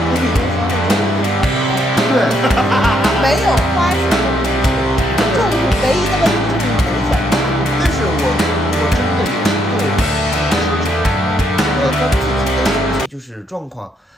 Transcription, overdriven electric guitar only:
0.00 0.13 G2 medium
0.00 0.13 E3 medium
0.15 0.33 G2 medium
0.15 0.34 D3 medium
0.34 0.66 G2 medium
0.34 0.66 D3 medium
0.69 0.87 G2 medium
0.69 0.87 D3 medium
0.89 1.20 G2 medium
0.89 1.20 E3 medium
1.22 1.41 G2 medium
1.22 1.41 D3 medium
1.42 1.73 C3 medium
1.42 1.73 G3 medium
1.76 1.94 C3 medium
1.76 1.95 G3 medium
1.96 2.27 C3 medium
1.96 2.27 A3 loud
2.30 2.48 C3 medium
2.30 2.48 G3 medium
2.50 2.81 C3 medium
2.50 2.81 G3 medium
2.84 3.02 C3 medium
2.84 3.02 G3 medium
3.04 3.35 C3 medium
3.04 3.35 A3 medium
3.38 3.56 C3 medium
3.38 3.56 G3 medium
3.58 3.88 C3 medium
3.58 3.88 G3 medium
3.92 4.10 C3 medium
3.92 4.10 G3 medium
4.11 4.41 C3 medium
4.11 4.42 A3 medium
4.44 4.62 C3 medium
4.44 4.62 G3 medium
4.64 4.95 C3 medium
4.64 4.95 G3 medium
4.97 5.15 C3 medium
4.97 5.16 G3 medium
5.17 5.48 C3 medium
5.17 5.48 A3 medium
5.50 5.68 C3 medium
5.50 5.69 G3 medium
5.70 6.01 G2 medium
5.70 6.01 D3 medium
6.04 6.22 G2 medium
6.04 6.22 D3 medium
6.24 6.55 G2 medium
6.24 6.55 E3 loud
6.59 6.76 G2 medium
6.59 6.76 D3 medium
6.79 7.09 G2 medium
6.79 7.09 D3 medium
7.12 7.29 G2 medium
7.12 7.30 D3 loud
7.31 7.62 G2 medium
7.31 7.62 E3 loud
7.65 7.83 G2 medium
7.65 7.83 D3 medium
7.84 8.15 G2 medium
7.84 8.15 D3 medium
8.18 8.36 G2 medium
8.18 8.36 D3 medium
8.37 8.68 G2 medium
8.37 8.69 E3 medium
8.72 8.90 G2 medium
8.72 8.90 D3 medium
8.93 9.22 G2 medium
8.93 9.23 D3 loud
9.25 9.43 G2 medium
9.25 9.43 D3 medium
9.46 9.76 G2 medium
9.46 9.76 E3 medium
9.79 9.96 G2 medium
9.79 9.97 D3 medium
9.99 10.29 D3 medium
9.99 10.29 A3 loud
10.32 10.50 D3 medium
10.32 10.50 A3 medium
10.51 10.82 D3 medium
10.51 10.82 B3 loud
10.87 11.03 D3 medium
10.87 11.04 A3 medium
11.04 11.35 D3 medium
11.04 11.35 A3 medium
11.39 11.57 D3 medium
11.39 11.57 A3 medium
11.59 11.89 D3 medium
11.59 11.89 B3 medium
11.91 12.09 D3 medium
11.91 12.10 A3 medium
12.12 12.42 C3 medium
12.12 12.42 G3 medium
12.46 12.63 C3 medium
12.46 12.64 G3 medium
12.66 12.96 C3 medium
12.66 12.96 A3 medium
12.99 13.06 C3 medium
12.99 13.06 G3 medium

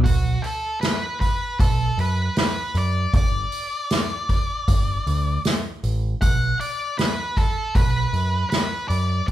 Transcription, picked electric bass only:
0.05 0.36 B1 medium
1.60 1.90 B1 medium
1.97 2.28 F#2 medium
2.74 3.05 F#2 medium
3.13 3.44 G1 medium
4.68 4.98 G1 medium
5.07 5.37 D2 medium
5.83 6.14 A1 medium
6.22 6.52 B1 medium
7.75 8.06 B1 loud
8.13 8.44 F#2 medium
8.90 9.20 F#2 medium
9.28 9.32 G1 medium

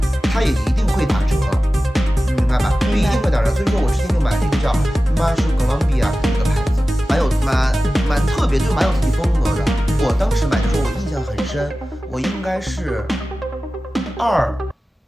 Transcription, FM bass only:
0.02 0.19 C2 medium
0.45 0.62 C2 loud
0.88 1.04 C2 loud
1.31 1.47 C2 medium
1.74 1.90 C2 medium
2.17 2.33 C2 loud
2.60 2.76 C2 loud
3.02 3.19 C2 loud
3.45 3.61 C2 loud
3.88 4.04 C2 medium
4.31 4.47 G#1 loud
4.74 4.90 G#1 loud
5.17 5.33 G#1 medium
5.60 5.76 G#1 loud
6.03 6.19 G#1 loud
6.45 6.62 G#1 loud
6.88 7.04 G#1 medium
7.31 7.47 G#1 loud
7.74 7.90 G#1 loud
8.17 8.33 G#1 loud
8.60 8.76 G#1 medium
9.03 9.19 G#1 loud
9.45 9.62 G#1 loud
9.88 10.04 G#1 medium
10.31 10.47 G#1 loud
10.74 10.90 G#1 loud
10.95 12.65 C2 medium
12.67 14.36 C2 medium
14.38 14.71 C2 medium

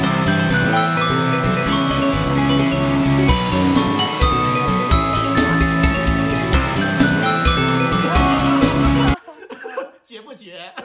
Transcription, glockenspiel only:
0.28 0.52 G6 medium
0.54 0.76 F#6 loud
0.77 0.97 E6 medium
1.01 1.71 D6 loud
1.72 3.04 C#6 medium
3.29 3.72 B5 medium
3.77 4.24 C#6 medium
4.23 4.93 D#6 medium
4.92 5.39 E6 loud
5.35 6.01 A6 loud
6.81 7.02 G6 medium
7.03 7.25 F#6 loud
7.26 7.46 E6 medium
7.47 7.91 D6 loud
7.93 8.16 D6 medium
8.16 9.14 C#6 medium

